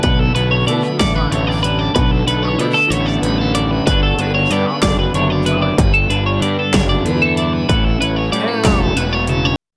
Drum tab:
HH |xxxxxx|xxxxxx|xxxxxx|xxxxxx|
SD |---o--|------|---o--|---o--|
BD |o--o--|o-----|o--o--|o--o--|

HH |xxxxxx|
SD |---o--|
BD |o--o--|